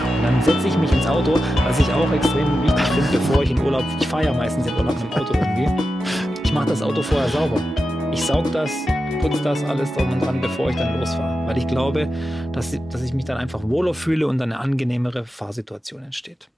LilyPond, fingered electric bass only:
\new Staff \with { instrumentName = "Fingered electric bass" } { \clef bass \time 4/4 \key e \major \tempo 4 = 135 b,,4 fis,4 b,,4 b,,4 | b,,4 b,,4 b,,4 fis,8 e,8 | e,8 e,4 e,4~ e,16 e,8 r8. | fis,8. fis4.~ fis16 a,4. |
e,8 e,4 e,4~ e,16 e,8 r8. | d,8. d4.~ d16 fis,4. | e,1~ | e,1 | }